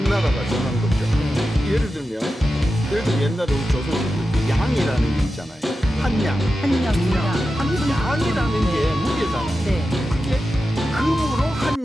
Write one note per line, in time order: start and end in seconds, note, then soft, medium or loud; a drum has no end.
0.04 0.26 A1 medium
0.04 0.26 A2 medium
0.04 0.26 E3 loud
0.04 0.27 A3 loud
0.04 kick medium
0.04 crash medium
0.26 0.47 C2 medium
0.26 0.48 C3 medium
0.26 0.48 G3 medium
0.26 0.48 C4 medium
0.26 kick loud
0.48 0.69 G1 medium
0.48 0.69 G2 medium
0.48 0.69 D3 loud
0.48 0.70 G3 loud
0.48 snare loud
0.48 open hi-hat medium
0.70 0.90 A1 medium
0.70 0.87 A2 medium
0.70 0.87 E3 medium
0.91 1.12 A1 medium
0.91 1.12 A2 loud
0.91 1.13 E3 loud
0.91 1.12 A3 loud
0.91 kick loud
0.91 open hi-hat medium
1.13 1.33 D2 loud
1.13 1.34 D3 medium
1.13 1.34 A3 medium
1.13 1.34 D4 medium
1.13 kick loud
1.34 1.54 A1 medium
1.34 1.55 A2 medium
1.34 1.55 E3 medium
1.34 1.55 A3 medium
1.34 snare loud
1.34 open hi-hat medium
1.55 1.76 D2 medium
1.55 1.76 D3 medium
1.55 1.77 A3 medium
1.55 1.77 D4 medium
1.55 kick loud
1.77 kick loud
1.77 open hi-hat medium
2.20 snare loud
2.20 open hi-hat medium
2.41 2.61 D2 medium
2.41 2.62 D3 medium
2.41 2.63 A3 medium
2.41 2.63 D4 loud
2.41 kick loud
2.53 snare soft
2.62 2.83 A1 medium
2.62 2.80 A2 medium
2.62 2.80 E3 medium
2.62 kick loud
2.62 open hi-hat medium
2.84 3.04 C2 medium
2.84 3.05 C3 medium
2.84 3.05 G3 medium
2.84 3.06 C4 loud
3.05 3.26 A1 medium
3.05 3.23 A2 medium
3.05 3.23 E3 medium
3.05 snare loud
3.05 open hi-hat soft
3.48 3.68 A1 medium
3.48 3.69 A2 medium
3.48 3.70 E3 loud
3.48 3.70 A3 medium
3.48 kick medium
3.48 open hi-hat medium
3.69 3.90 C2 medium
3.69 3.90 C3 medium
3.69 3.91 G3 loud
3.69 3.91 C4 loud
3.69 kick loud
3.91 4.12 G1 medium
3.91 4.12 G2 medium
3.91 4.12 D3 medium
3.91 4.13 G3 loud
3.91 snare loud
3.91 open hi-hat soft
4.13 4.33 A1 medium
4.13 4.30 A2 medium
4.13 4.30 E3 medium
4.34 4.54 A1 medium
4.34 4.54 A2 loud
4.34 4.55 E3 loud
4.34 4.54 A3 loud
4.34 kick loud
4.34 open hi-hat medium
4.55 4.75 D2 medium
4.55 4.76 D3 medium
4.55 4.76 A3 medium
4.55 4.77 D4 loud
4.55 kick loud
4.76 4.97 A1 medium
4.76 4.97 A2 medium
4.76 4.98 E3 medium
4.76 4.97 A3 loud
4.76 snare loud
4.76 open hi-hat medium
4.98 5.18 D2 medium
4.98 5.19 D3 medium
4.98 5.19 A3 medium
4.98 5.19 D4 loud
4.98 kick loud
5.19 kick medium
5.19 open hi-hat medium
5.61 snare loud
5.61 open hi-hat medium
5.83 6.03 D2 medium
5.83 6.04 D3 medium
5.83 6.06 A3 medium
5.83 6.05 D4 medium
5.83 kick loud
6.04 6.45 G1 medium
6.04 6.47 G2 loud
6.04 6.48 D3 loud
6.04 6.46 G3 loud
6.04 kick medium
6.17 snare medium
6.38 snare medium
6.47 6.68 G2 medium
6.47 6.69 G3 medium
6.47 6.69 D4 medium
6.47 6.69 G4 medium
6.47 kick medium
6.69 6.89 E2 medium
6.69 6.90 E3 medium
6.69 6.90 B3 medium
6.69 6.91 E4 medium
6.69 snare medium
6.81 snare medium
6.90 7.04 A1 medium
6.90 8.60 A2 medium
6.90 8.61 E3 medium
6.90 8.62 A3 medium
6.90 8.63 C#4 medium
6.90 8.64 E4 loud
6.90 kick loud
6.90 open hi-hat medium
7.12 7.26 A1 medium
7.12 7.23 E5 medium
7.12 kick medium
7.25 7.34 C#5 medium
7.33 7.47 D2 medium
7.33 7.44 F#5 medium
7.33 snare loud
7.33 open hi-hat soft
7.46 7.57 E5 medium
7.55 7.69 D2 medium
7.55 7.66 C#5 medium
7.68 7.78 F#5 medium
7.76 7.90 C#2 medium
7.76 7.88 E5 medium
7.76 open hi-hat medium
7.89 7.99 C#5 medium
7.98 8.11 C#2 medium
7.98 8.19 F#5 medium
7.98 kick medium
8.19 8.33 C#2 medium
8.19 9.45 C#5 medium
8.19 snare loud
8.19 open hi-hat medium
8.40 8.54 C#2 medium
8.40 kick medium
8.60 8.76 G1 medium
8.60 10.31 A2 medium
8.60 10.32 E3 medium
8.60 10.33 A3 loud
8.60 10.34 C#4 loud
8.60 kick loud
8.60 open hi-hat soft
8.65 10.35 E4 medium
8.84 8.97 G1 medium
8.84 kick medium
9.05 9.19 C#2 medium
9.05 snare loud
9.05 open hi-hat medium
9.26 9.40 C#2 medium
9.46 9.61 E2 medium
9.46 open hi-hat medium
9.69 9.83 E2 medium
9.69 kick medium
9.90 10.04 C#2 medium
9.90 snare loud
9.90 open hi-hat medium
10.11 10.25 C#2 medium
10.11 kick medium
10.24 snare soft
10.32 10.46 A1 medium
10.32 11.76 A2 medium
10.32 11.76 E3 medium
10.32 11.76 A3 loud
10.32 11.76 C#4 medium
10.32 11.76 E4 loud
10.32 kick loud
10.32 open hi-hat soft
10.54 10.68 A1 medium
10.54 kick medium
10.75 10.89 D2 medium
10.75 10.97 A4 medium
10.75 snare loud
10.75 open hi-hat medium
10.97 11.11 D2 medium
10.97 11.39 C5 medium
11.18 11.32 C#2 medium
11.18 open hi-hat medium
11.39 11.53 C#2 medium
11.39 11.61 E5 medium
11.39 kick medium
11.60 11.74 C#2 medium
11.60 11.76 C5 medium
11.60 snare loud
11.60 open hi-hat medium